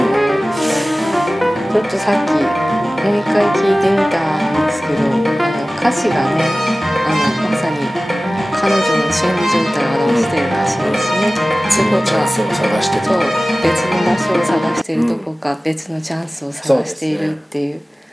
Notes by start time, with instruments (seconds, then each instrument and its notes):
0.00 upright bass F2, grand piano C4 C5 C6, trombone G4, cowbell
0.13 trombone G#4, cowbell, high conga, low agogo, long guiro
0.27 grand piano D#3 D#4 D#5, trombone G4, high conga, low agogo, claves
0.42 upright bass C2, trombone F4, cowbell, high conga, low timbale, short guiro
0.56 grand piano A#3 A#4 A#5, trombone D#4, high conga, short guiro
0.70 grand piano D#3 D#4 D#5, trombone D4, cowbell, high conga, low agogo, long guiro, claves
0.84 trombone D#4, high conga
0.98 grand piano G3 G4 G5, trombone E4, cowbell, high conga, low timbale, low agogo, short guiro
1.12 upright bass G1, grand piano D4 D5 D6, trombone F4, cowbell, short guiro
1.27 trombone G4, cowbell, high conga, low conga, low agogo, long guiro, claves
1.41 grand piano F3 F4 F5, trombone B4, high bongo, high conga
1.55 upright bass C2, grand piano G3 G4 G5, cowbell, high bongo, high conga, low timbale, low agogo, short guiro
1.69 grand piano D#4 D#5 D#6, low bongo, high conga, low agogo, short guiro
1.84 cowbell, high conga, low agogo, long guiro, claves
1.98 grand piano G3 G4 G5, high conga
2.12 trombone D4, cowbell, high conga, low timbale, low agogo, short guiro, claves
2.26 upright bass F2, grand piano C4 C5 C6, trombone D#4, cowbell, high conga, short guiro
2.41 trombone F4, cowbell, high conga, low agogo, long guiro
2.55 grand piano D#3 D#4 D#5, high conga, low agogo, claves
2.69 upright bass C2, cowbell, high conga, low timbale, short guiro
2.83 grand piano A#3 A#4 A#5, trombone C4, short guiro
2.97 grand piano D#3 D#4 D#5, cowbell, high conga, low agogo, long guiro, claves
3.12 high conga
3.26 grand piano G3 G4 G5, trombone D#4, cowbell, high conga, low timbale, low agogo, short guiro
3.40 upright bass G1, grand piano D4 D5 D6, trombone F4, cowbell, high conga, short guiro
3.54 trombone G4, cowbell, high conga, low conga, low agogo, long guiro, claves
3.68 grand piano F3 F4 F5, high conga, low conga
3.83 upright bass C2, grand piano G3 G4 G5, cowbell, high conga, low timbale, low agogo, short guiro
3.97 trombone D4, grand piano D#4 D#5 D#6, low agogo, short guiro
4.11 cowbell, high conga, low agogo, long guiro, claves
4.25 grand piano G3 G4 G5, high conga
4.39 trombone D4, cowbell, high conga, low timbale, low agogo, short guiro, claves
4.54 upright bass F2, grand piano C4 C5 C6, trombone D#4, cowbell, high conga, short guiro
4.68 cowbell, high conga, low agogo, long guiro
4.82 grand piano D#3 D#4 D#5, high conga, low agogo, claves
4.96 upright bass C2, cowbell, high conga, low timbale, short guiro
5.11 grand piano A#3 A#4 A#5, high conga, short guiro
5.25 grand piano D#3 D#4 D#5, trombone D#4, cowbell, high conga, low agogo, long guiro, claves
5.39 trombone F4, high conga
5.54 grand piano G3 G4 G5, cowbell, high conga, low timbale, low agogo, short guiro
5.67 upright bass G1, grand piano D4 D5 D6, cowbell, high conga, short guiro
5.82 cowbell, high conga, low conga, high timbale, low agogo, long guiro, claves
5.96 grand piano F3 F4 F5, high conga, low conga, high timbale
6.10 upright bass C2, grand piano G3 G4 G5, cowbell, high conga, low timbale, low agogo, short guiro
6.24 grand piano D#4 D#5 D#6, low timbale, low agogo, short guiro
6.39 trumpet section D#5 D#6, cowbell, high conga, low agogo, long guiro, claves
6.53 grand piano A#3 A#4 A#5, high conga
6.67 cowbell, high conga, low timbale, low agogo, short guiro, claves
6.81 upright bass F2, grand piano D#3 D#4 D#5, trumpet section C5 C6, cowbell, short guiro
6.96 cowbell, high conga, low agogo, long guiro
7.09 grand piano G#3 G#4 G#5, trumpet section C5 C6, high conga, low agogo, claves
7.23 upright bass C2, cowbell, high conga, low timbale, short guiro
7.37 grand piano D#4 D#5 D#6, trumpet section A#4 A#5, high conga, short guiro
7.52 grand piano D#3 D#4 D#5, cowbell, high conga, low agogo, long guiro, claves
7.66 grand piano A#3 A#4 A#5, high conga
7.81 cowbell, high conga, low timbale, low agogo, short guiro
7.95 upright bass G1, grand piano F3 F4 F5, cowbell, high conga, short guiro
8.09 cowbell, high conga, low conga, low agogo, long guiro, claves
8.23 grand piano G3 G4 G5, high conga, low conga
8.38 upright bass C2, cowbell, low timbale, low agogo, short guiro
8.52 grand piano D#4 D#5 D#6, low agogo, short guiro
8.66 trumpet section D#5 D#6, cowbell, high conga, low agogo, long guiro, claves
8.80 grand piano A#3 A#4 A#5, high conga
8.94 cowbell, high conga, low timbale, low agogo, short guiro, claves
9.08 upright bass F2, grand piano D#3 D#4 D#5, trumpet section C5 C6, cowbell, high conga, short guiro
9.23 cowbell, high conga, low agogo, long guiro
9.37 grand piano G#3 G#4 G#5, trumpet section C5 C6, high conga, low agogo, claves
9.51 upright bass C2, cowbell, high conga, low timbale, short guiro
9.66 grand piano D#4 D#5 D#6, trumpet section A#4 A#5, high conga, short guiro
9.80 grand piano D#3 D#4 D#5, cowbell, high conga, low agogo, long guiro, claves
9.94 grand piano A#3 A#4 A#5, high conga
10.08 cowbell, high conga, low timbale, low agogo, short guiro
10.22 upright bass G1, grand piano F3 F4 F5, cowbell, high conga, short guiro
10.36 cowbell, high conga, low conga, low agogo, long guiro, claves
10.50 grand piano G3 G4 G5, high conga, low conga, high timbale
10.65 upright bass C2, cowbell, high conga, high timbale, low agogo, short guiro
10.79 grand piano D#4 D#5 D#6, low timbale, low agogo, short guiro
10.93 trumpet section D#5 D#6, cowbell, high conga, low agogo, long guiro, claves
11.08 grand piano A#3 A#4 A#5, high conga
11.22 cowbell, high conga, low timbale, low agogo, short guiro, claves
11.35 upright bass F2, grand piano D#3 D#4 D#5, trumpet section C5 C6, cowbell, short guiro
11.50 cowbell, high conga, low agogo, long guiro
11.64 grand piano G#3 G#4 G#5, trumpet section C5 C6, high conga, low agogo, claves
11.79 upright bass C2, cowbell, high conga, low timbale, short guiro
11.92 grand piano D#4 D#5 D#6, trumpet section A#4 A#5, high conga, short guiro
12.07 grand piano D#3 D#4 D#5, cowbell, high conga, low agogo, long guiro, claves
12.21 grand piano A#3 A#4 A#5, high conga
12.35 cowbell, high conga, low timbale, low agogo, short guiro
12.49 upright bass G1, grand piano F3 F4 F5, cowbell, high conga, short guiro
12.64 cowbell, high conga, low conga, low agogo, long guiro, claves
12.77 grand piano G3 G4 G5, high conga
12.92 upright bass C2, cowbell, high conga, low timbale, low agogo, short guiro
13.06 grand piano D#4 D#5 D#6, high conga, low agogo, short guiro
13.20 trumpet section D#5 D#6, cowbell, high conga, low agogo, long guiro, claves
13.34 grand piano A#3 A#4 A#5, high conga
13.49 cowbell, high conga, low timbale, low agogo, short guiro, claves
13.62 upright bass F2, grand piano D#3 D#4 D#5, trumpet section C5 C6, cowbell, high conga, short guiro
13.77 cowbell, high conga, low agogo, long guiro
13.91 grand piano G#3 G#4 G#5, trumpet section A#4 A#5, high conga, low agogo, claves
14.06 upright bass C2, cowbell, high conga, low timbale, short guiro
14.20 grand piano D#4 D#5 D#6, trumpet section C5 C6, short guiro
14.34 grand piano D#3 D#4 D#5, cowbell, high bongo, high conga, high timbale, low agogo, long guiro, claves
14.48 grand piano A#3 A#4 A#5, high bongo, high conga, high timbale
14.62 cowbell, high bongo, high conga, high timbale, low agogo, short guiro
14.77 upright bass G1, grand piano F3 F4 F5, cowbell, low bongo, high conga, high timbale, short guiro